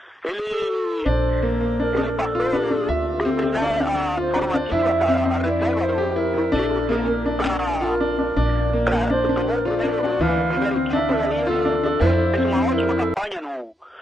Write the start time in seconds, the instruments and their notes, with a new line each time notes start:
0.50 clarinet A4
1.04 upright bass A#1, grand piano D4, clarinet C5
1.42 grand piano A#3
1.61 grand piano A#3
1.78 grand piano D4, clarinet A#4
1.98 grand piano D4
2.17 clarinet A4
2.35 grand piano F4
2.53 grand piano D4, clarinet G4
2.71 grand piano D4
2.89 upright bass D2, clarinet F4, grand piano E5
3.25 grand piano C4, clarinet A4
3.43 grand piano C4
3.62 grand piano D4
3.80 grand piano D4
4.17 grand piano F4, clarinet C5
4.36 grand piano D4
4.54 grand piano D4
4.71 upright bass F2, grand piano E4, clarinet E5
5.08 grand piano C4
5.25 grand piano C4
5.43 grand piano E4, clarinet D5
5.61 grand piano E4
5.81 clarinet C5
5.98 grand piano G4
6.10 clarinet C5
6.16 grand piano E4, clarinet A#4
6.34 grand piano E4
6.52 upright bass A#1, grand piano D4, clarinet A4
6.89 grand piano A#3, clarinet A#4
7.08 grand piano A#3
7.26 grand piano D4
7.45 grand piano D4
7.81 grand piano F4, clarinet A#4
8.00 grand piano D4
8.19 grand piano D4
8.37 upright bass A#1, grand piano D4, clarinet D5
8.73 grand piano A#3
8.92 grand piano A#3
9.10 grand piano D4, clarinet C5
9.29 grand piano D4
9.48 clarinet A#4
9.65 grand piano F4, clarinet D5
9.84 grand piano D4
10.03 grand piano D4
10.20 upright bass D2, grand piano E3, clarinet F5
10.57 grand piano C4
10.75 grand piano C4
10.93 grand piano D4, clarinet E5
11.10 grand piano D4
11.31 clarinet D5
11.47 grand piano F4, clarinet A4
11.65 grand piano D4
11.83 grand piano D4
12.01 upright bass F2, grand piano E4, clarinet C5
12.37 grand piano C4
12.55 grand piano C4
12.72 grand piano E4, clarinet A#4
12.91 grand piano E4
12.99 clarinet A4 A#4
13.10 clarinet A4